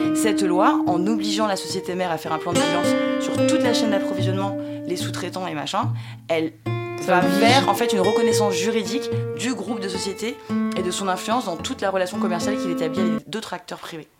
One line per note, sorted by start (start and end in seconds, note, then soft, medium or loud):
0.00 1.43 D#4 medium
0.04 0.82 D#3 medium
0.87 1.64 D#3 medium
1.42 3.41 A#4 soft
1.70 2.47 D#3 medium
2.26 2.81 G4 soft
2.52 3.29 D#3 medium
2.52 3.36 D4 loud
2.84 3.36 C4 medium
3.35 4.12 A#2 medium
3.35 3.64 C4 medium
3.65 5.28 D4 medium
4.18 4.95 A#2 medium
5.00 5.77 A#2 medium
5.82 6.59 A#2 medium
6.66 7.42 A#2 medium
6.66 7.49 F4 medium
7.21 8.84 A#3 soft
7.21 7.48 C#4 medium
7.47 8.24 A#2 medium
7.47 7.75 F4 medium
7.77 8.03 A#4 medium
8.04 9.94 A#4 medium
8.31 9.07 A#2 medium
8.85 9.66 A#3 soft
9.12 9.88 A#2 medium
9.67 9.91 A#3 soft
9.94 10.71 F2 medium
9.94 11.31 A4 medium
10.49 12.14 A3 medium
10.77 11.53 F2 medium
11.31 13.18 A4 medium
11.59 12.35 F2 medium
12.14 12.96 A3 medium
12.41 13.17 F2 medium
12.41 13.18 C4 medium
12.97 13.18 A3 medium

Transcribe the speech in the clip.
Cette loi, en obligeant la société mère à faire un plan de vigilance sur toute la chaîne d'approvisionnement, les sous-traitants et machin, elle Ça va oblige. vers en fait une reconnaissance juridique du groupe de société et de son influence dans toute la relation commerciale qu'il établit avec d'autres acteurs privés.